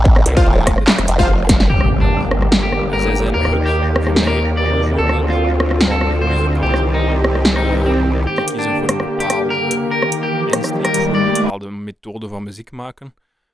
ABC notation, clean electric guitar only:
X:1
M:4/4
L:1/16
Q:1/4=146
K:Gm
V:1 name="Clean electric guitar"
z16 | G2 z D2 z4 G2 z B2 z2 | B2 z G2 z4 B2 z d2 z2 | A2 z F2 z4 A2 z c2 z2 |
G2 z E2 z4 E2 z C2 z2 | G2 z D2 z4 G2 z B2 z2 | B2 z G2 z4 B2 z d2 z2 |]